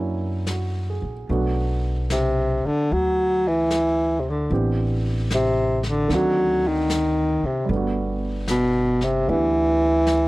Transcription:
Already playing: upright bass F#2, grand piano F#3 A#3 C#4 D4 E4
0.47 grand piano F#4, snare, hi-hat pedal
0.90 grand piano G#4
1.02 upright bass A#1
1.28 upright bass B1, grand piano F#3 A3 B3 D4 F#4, brush sweep
2.10 baritone saxophone C3, snare, hi-hat pedal
2.65 baritone saxophone D3, muted upright bass stroke
2.90 upright bass D2, baritone saxophone F#3, brush sweep
3.48 baritone saxophone E3
3.71 snare, hi-hat pedal
4.20 baritone saxophone C3
4.30 baritone saxophone D3
4.50 upright bass A1, grand piano E3 B3 C4 D4 G4, brush sweep
5.30 baritone saxophone C3, snare, hi-hat pedal
5.83 snare
5.89 baritone saxophone D3
6.08 upright bass D2, grand piano D#3 A3 C4, brush sweep, snare
6.12 baritone saxophone F#3, grand piano D4 F#4
6.67 baritone saxophone D#3
6.90 snare, hi-hat pedal
7.43 baritone saxophone C3, muted upright bass stroke
7.65 upright bass G1, grand piano G3 A3, brush sweep
7.70 grand piano B3 D4
7.76 grand piano F#4
8.48 baritone saxophone B2, snare, hi-hat pedal
9.01 baritone saxophone C3, snare
9.27 upright bass D2, baritone saxophone E3, grand piano B3 D4 E4 G4, brush sweep
10.07 snare, hi-hat pedal

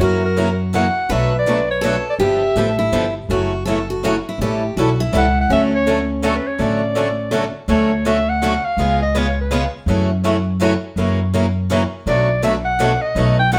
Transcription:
0.00 upright bass F#2, steel-string acoustic guitar C#3 E3 F#3 A#3 C#4 E4 F#4 A#4, clarinet A#4
0.26 clarinet A#4
0.36 steel-string acoustic guitar C#3 E3 F#3 A#3 C#4 E4 F#4 A#4
0.73 steel-string acoustic guitar C#3 E3 F#3 A#3 C#4 E4 F#4 A#4, clarinet F#5
1.09 upright bass B1, steel-string acoustic guitar B2 F#3 A3 D4 F#4 B4, clarinet E5
1.39 clarinet D5
1.46 steel-string acoustic guitar B2 F#3 A3 D4 F#4 B4
1.71 clarinet C#5
1.81 steel-string acoustic guitar B2 F#3 A3 D4 F#4 A4 B4
2.10 clarinet D5
2.19 upright bass G1, steel-string acoustic guitar D3 F3 B3 D4 G4
2.23 clarinet E5
2.56 upright bass A1, steel-string acoustic guitar D3 F3 B3 D4 G4 A4
2.79 steel-string acoustic guitar E4
2.92 upright bass G1, steel-string acoustic guitar D3 F3 B3 D4 G4
3.29 upright bass F#1, steel-string acoustic guitar C#3 E3 F#3 A3 C#4 E4 F#4 C#5
3.65 steel-string acoustic guitar C#3 E3 F#3 A3 C#4 E4 F#4 A4 C#5
3.90 steel-string acoustic guitar F#4
4.03 steel-string acoustic guitar C#3 E3 F#3 A3 C#4 E4 F#4 C#5
4.29 steel-string acoustic guitar E4
4.38 upright bass A1, steel-string acoustic guitar E3 G3 C#4 E4 G4
4.43 steel-string acoustic guitar A4
4.76 upright bass B1, steel-string acoustic guitar E3 G3 C#4 E4 F#4 A4
5.00 steel-string acoustic guitar E4
5.12 upright bass C#2, steel-string acoustic guitar E3 G3 C#4 E4 A4
5.17 clarinet F#5
5.41 clarinet F#5
5.49 upright bass D2, steel-string acoustic guitar D3 F#3 A3 C#4 F#4 A4, clarinet E5
5.75 clarinet C#5
5.87 steel-string acoustic guitar D3 F#3 A3 C#4 F#4 A4
6.23 steel-string acoustic guitar D3 F#3 A3 C#4 F#4 A4, clarinet A4
6.36 clarinet B4
6.47 clarinet C#5
6.59 upright bass A1, steel-string acoustic guitar D3 F#3 A3 C#4 F#4 A4, clarinet D5
6.95 steel-string acoustic guitar D3 F#3 A3 C#4 F#4 A4
7.31 steel-string acoustic guitar D3 F#3 A3 C#4 F#4 A4
7.68 upright bass D2, steel-string acoustic guitar D3 F#3 A3 C#4 F#4 A4, clarinet C#5
8.05 steel-string acoustic guitar D3 F#3 A3 C#4 F#4 A4, clarinet E5
8.29 clarinet F#5
8.42 steel-string acoustic guitar D3 F#3 A3 C#4 F#4 A4
8.65 clarinet F5
8.77 upright bass C#2, steel-string acoustic guitar C#3 G#3 B3 F4 G#4
9.02 clarinet D#5
9.15 steel-string acoustic guitar C#3 G#3 B3 F4 G#4, clarinet C#5
9.41 clarinet B4
9.52 steel-string acoustic guitar C#3 G#3 B3 F4 G#4
9.86 upright bass F#2, steel-string acoustic guitar C#3 E3 F#3 A3 C#4 E4 F#4 C#5
10.24 steel-string acoustic guitar C#3 E3 F#3 A3 C#4 E4 F#4 C#5
10.60 steel-string acoustic guitar C#3 E3 F#3 A3 C#4 E4 F#4 C#5
10.96 upright bass F#2, steel-string acoustic guitar C#3 E3 F#3 A#3 C#4 E4 F#4 A#4
11.34 steel-string acoustic guitar C#3 E3 F#3 A#3 C#4 E4 F#4 A#4
11.70 steel-string acoustic guitar C#3 E3 F#3 A#3 C#4 E4 F#4 A#4
12.06 upright bass B1, steel-string acoustic guitar B2 F#3 A3 D4 F#4 B4, clarinet D5
12.43 steel-string acoustic guitar B2 F#3 A3 D4 F#4 B4, clarinet E5
12.65 clarinet F#5
12.79 steel-string acoustic guitar B2 F#3 A3 D4 F#4 B4
13.02 clarinet D#5
13.15 upright bass B1, steel-string acoustic guitar B2 F#3 A3 D#4 F#4 B4
13.39 clarinet G5
13.52 steel-string acoustic guitar B2 F#3 A3 D#4 F#4 B4, clarinet F#5

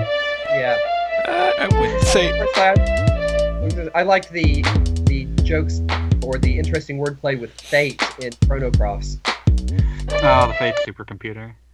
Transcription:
0.03 violin section D5
0.45 violin section E5
0.66 violin section D5
0.87 violin section F5
1.08 violin section E5
1.29 violin section D5
1.71 808-style bass A1, violin section A4, kick, closed hi-hat
1.92 violin section C5
2.02 808-style bass A1, kick, closed hi-hat
2.23 violin section D5
2.44 violin section C5
2.55 clap, closed hi-hat
2.76 808-style bass C2, violin section E5, kick
2.86 closed hi-hat
2.97 808-style bass A2, closed hi-hat
3.07 808-style bass A1, kick, closed hi-hat
3.18 violin section D5
3.28 closed hi-hat
3.39 closed hi-hat
3.60 808-style bass A2
3.70 808-style bass A1, closed hi-hat
4.23 closed hi-hat
4.44 808-style bass E2, kick
4.54 closed hi-hat
4.65 808-style bass A2, clap, closed hi-hat
4.75 808-style bass E2, kick
4.86 closed hi-hat
4.96 closed hi-hat
5.07 808-style bass A1, kick, closed hi-hat
5.38 808-style bass E2, kick, closed hi-hat
5.91 clap, closed hi-hat
6.12 808-style bass A1, kick
6.22 closed hi-hat
6.33 closed hi-hat
6.43 808-style bass E2, kick, closed hi-hat
6.64 closed hi-hat
6.74 closed hi-hat
7.06 closed hi-hat
7.58 closed hi-hat
7.90 closed hi-hat
8.00 clap, closed hi-hat
8.11 closed hi-hat
8.21 closed hi-hat
8.32 closed hi-hat
8.42 808-style bass G1, kick, closed hi-hat
8.74 808-style bass G1, kick, closed hi-hat
9.26 clap, closed hi-hat
9.47 808-style bass B1, kick
9.58 closed hi-hat
9.68 808-style bass G2, closed hi-hat
9.79 808-style bass G1, kick, closed hi-hat
10.00 closed hi-hat
10.10 violin section D5, closed hi-hat
10.31 808-style bass G2
10.42 808-style bass G1, closed hi-hat
10.52 violin section E5
10.73 violin section D5

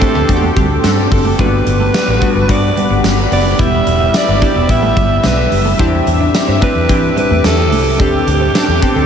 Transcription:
Already playing: synth keys D4 G4, alto saxophone A4, analog synth pad A4 G5 C6 D6
0.00 synth keys A3 C4 D4 G4, clean electric guitar C4, kick, closed hi-hat
0.15 fingered electric bass D2, clean electric guitar B3, analog polysynth C4 D4 G4
0.29 fingered electric bass E2, synth keys A3 C4 D4 F#4, muted clean electric guitar stroke, kick, closed hi-hat
0.37 synth keys G4
0.43 clean electric guitar A3
0.56 fingered electric bass D2, clean electric guitar G3, analog polysynth C4 D4 G4, kick, closed hi-hat
0.83 fingered electric bass G2, clean electric guitar G3, analog polysynth C4 D4 A4, snare, closed hi-hat, tambourine
1.11 fingered electric bass F#1, alto saxophone A4, muted clean electric guitar stroke, kick, open hi-hat
1.25 clean electric guitar A3
1.39 fingered electric bass G1, analog synth pad G3 F#5 B5, synth keys G3 A#3 D4 F#4, clean electric guitar G3, alto saxophone B4, kick, closed hi-hat
1.46 synth keys B3
1.67 fingered electric bass G1, muted clean electric guitar stroke, closed hi-hat
1.80 clean electric guitar A3
1.94 muted clean electric guitar stroke, snare, closed hi-hat, tambourine
2.08 fingered electric bass A1, clean electric guitar B3
2.21 synth keys G3 B3 D4 F#4, clean electric guitar A3, kick, closed hi-hat
2.35 fingered electric bass G1
2.49 fingered electric bass G2, synth keys G3 B3 D4 F#4, alto saxophone D5, muted clean electric guitar stroke, kick, closed hi-hat
2.77 clean electric guitar G3, closed hi-hat
2.90 fingered electric bass G1, clean electric guitar B3
3.04 fingered electric bass G1, snare, closed hi-hat, tambourine
3.31 fingered electric bass F#1, clean electric guitar B3, alto saxophone D5, open hi-hat
3.59 fingered electric bass E1, synth keys G3 B3 E4 G4, clean electric guitar E4, analog synth pad E5 E6, alto saxophone E5, kick, closed hi-hat
3.87 fingered electric bass E1, muted clean electric guitar stroke, closed hi-hat
4.00 clean electric guitar E4
4.14 alto saxophone D5, muted clean electric guitar stroke, snare, closed hi-hat, tambourine
4.28 fingered electric bass G1
4.41 synth keys G3 B3 E4 G4, clean electric guitar D4, kick, closed hi-hat
4.55 fingered electric bass E1, clean electric guitar B3
4.69 fingered electric bass A1, synth keys G3 B3 E4 G4, alto saxophone E5, muted clean electric guitar stroke, kick, closed hi-hat
4.83 clean electric guitar A3
4.96 fingered electric bass G1, clean electric guitar G3, kick, closed hi-hat
5.24 fingered electric bass B1, clean electric guitar G3, alto saxophone B4, snare, closed hi-hat, tambourine
5.52 fingered electric bass F#1, muted clean electric guitar stroke, open hi-hat
5.65 clean electric guitar A3
5.79 fingered electric bass E2, clean electric guitar C4, synth keys C4 D4 E4 G4, analog synth pad D6, kick, closed hi-hat
6.07 fingered electric bass E2, muted clean electric guitar stroke, closed hi-hat
6.21 clean electric guitar D4
6.34 muted clean electric guitar stroke, snare, closed hi-hat, tambourine
6.48 fingered electric bass G2, clean electric guitar C4
6.61 clean electric guitar A3, synth keys C4 D4 E4 G4, alto saxophone B4, kick, closed hi-hat
6.76 fingered electric bass E2
6.89 fingered electric bass E3, synth keys C4 D4 E4 G4, muted clean electric guitar stroke, kick, closed hi-hat
7.17 clean electric guitar G3, alto saxophone B4, closed hi-hat
7.31 fingered electric bass E2, clean electric guitar A3
7.44 fingered electric bass E2, alto saxophone A4, snare, closed hi-hat, tambourine
7.72 fingered electric bass C2, clean electric guitar A3, open hi-hat
7.99 fingered electric bass D2, synth keys C4 D4 G4 A4, clean electric guitar D4, alto saxophone G4, analog synth pad A4 G5 D6, kick, closed hi-hat
8.27 fingered electric bass D2, muted clean electric guitar stroke, closed hi-hat
8.41 clean electric guitar C4
8.54 analog polysynth C4 D4 A4, muted clean electric guitar stroke, snare, closed hi-hat, tambourine
8.68 fingered electric bass E2
8.82 clean electric guitar B3, synth keys C4 D4 G4 A4, kick, closed hi-hat
8.96 fingered electric bass D2, clean electric guitar A3, analog polysynth C4 D4 A4

